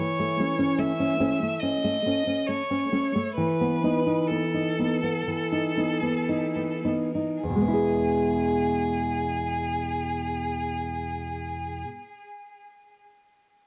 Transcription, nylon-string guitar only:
0.00 1.58 E3 soft
0.19 0.39 A3 soft
0.40 0.57 A3 soft
0.40 0.58 C#4 soft
0.59 0.91 C#4 soft
0.78 1.11 A3 soft
1.00 1.19 C#4 soft
1.20 1.38 A3 soft
1.20 1.38 C#4 soft
1.42 1.75 A3 soft
1.63 1.96 C#4 soft
1.84 2.05 A3 soft
2.06 2.24 A3 soft
2.06 2.25 C#4 soft
2.27 2.61 C#4 soft
2.48 2.83 A3 soft
2.71 2.92 C#4 soft
2.92 3.12 A3 soft
2.92 3.12 C#4 soft
3.16 3.37 A3 soft
3.38 5.22 E3 soft
3.61 3.82 B3 soft
3.83 4.03 B3 soft
3.83 4.04 D#4 soft
4.07 4.43 D#4 soft
4.31 4.68 B3 soft
4.54 4.78 D#4 soft
4.79 5.00 B3 soft
4.79 5.00 D#4 soft
5.03 5.42 B3 soft
5.28 7.39 E3 soft
5.52 5.76 D#4 soft
5.77 6.00 B3 soft
5.77 6.00 D#4 soft
6.02 6.45 B3 soft
6.29 6.74 D#4 soft
6.56 6.84 B3 soft
6.85 7.11 B3 soft
6.85 7.11 D#4 soft
7.15 7.42 D#4 soft
7.43 11.83 E2 soft
7.49 11.89 B2 soft
7.55 11.95 G#3 soft
7.61 12.01 B3 soft
7.68 12.08 E4 soft
7.74 12.13 G#4 soft

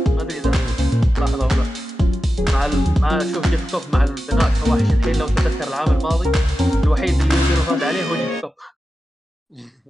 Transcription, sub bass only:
0.06 0.15 A#1 medium
0.44 0.73 A#1 medium
0.78 0.88 C#2 medium
0.92 1.08 A#2 loud
1.16 1.32 A#1 loud
1.41 1.48 A#1 medium
1.99 2.09 D#1 medium
2.37 2.67 D#1 medium
2.72 2.81 F#1 medium
2.86 2.93 D#2 loud
2.96 3.06 A#1 medium
3.93 4.03 G#1 loud
4.31 4.60 G#1 medium
4.65 4.75 C2 medium
4.79 4.95 G#2 loud
5.04 5.19 G#1 loud
5.28 5.35 G#1 medium
5.86 5.96 C#2 loud
6.25 6.54 C#2 medium
6.59 6.69 F2 medium
6.73 6.80 G#1 loud
7.07 7.63 C#2 medium

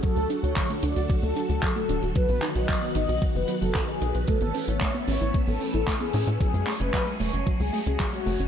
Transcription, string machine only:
0.00 2.14 D3 medium
0.00 4.24 F#3 medium
0.00 2.12 A3 medium
0.00 4.24 F#4 medium
0.00 2.14 A4 medium
2.16 4.26 D#3 medium
2.16 6.37 B3 medium
2.16 4.26 B4 medium
4.28 6.38 E3 medium
4.28 8.48 A3 medium
4.28 8.48 C#4 medium
4.28 6.38 A4 medium
6.40 8.48 F#3 medium
6.40 8.48 G#3 medium
6.40 8.48 G#4 medium

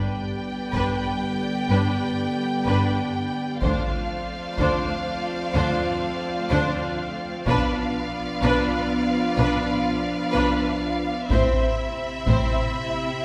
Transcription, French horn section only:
0.00 3.59 D3 soft
0.00 3.59 B3 soft
3.61 7.42 F3 medium
3.61 7.42 C4 soft
7.48 11.13 F3 medium
7.48 11.13 D4 medium
11.30 13.25 C3 medium
11.30 13.25 C4 medium

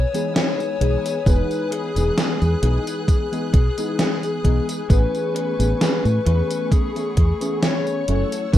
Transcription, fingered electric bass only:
0.81 0.95 B1 medium
1.26 1.41 E1 medium
1.96 2.09 E1 medium
2.42 2.54 E2 medium
2.63 2.77 B1 loud
3.54 3.68 B1 loud
4.44 4.59 B1 medium
4.90 5.04 A1 medium
5.59 5.72 A1 medium
6.05 6.18 A2 medium
6.26 6.41 E2 loud
7.17 7.32 E2 loud
8.08 8.23 F#1 medium
8.54 8.57 F#1 medium

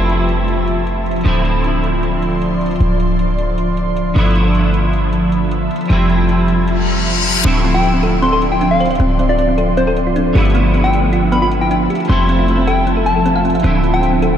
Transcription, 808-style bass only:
0.00 1.24 F1 medium
1.26 2.79 D1 medium
2.80 4.14 D1 medium
4.16 5.69 G1 medium
5.90 7.43 F1 medium
7.45 8.98 D1 medium
9.00 10.33 D1 medium
10.35 11.88 G1 medium
12.09 13.62 F1 medium
13.64 14.38 D1 medium

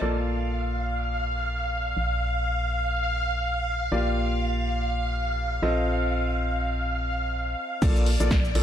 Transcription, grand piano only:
0.02 3.89 A#3 medium
0.02 3.89 F4 medium
0.02 3.89 A4 medium
0.02 3.89 D5 medium
3.92 5.60 A#3 medium
3.92 5.60 F4 medium
3.92 5.60 G4 medium
3.92 5.60 D5 medium
5.63 7.80 C4 medium
5.63 7.79 F4 medium
5.63 7.80 A4 medium
5.63 7.80 D#5 medium
7.82 8.08 A#3 medium
7.82 8.08 F4 medium
7.82 8.08 A4 medium
7.82 8.08 D5 medium
8.20 8.35 A#3 medium
8.20 8.35 F4 medium
8.20 8.35 A4 medium
8.20 8.35 D5 medium
8.55 8.62 A#3 medium
8.55 8.62 F4 medium
8.55 8.62 A4 medium
8.55 8.62 D5 medium

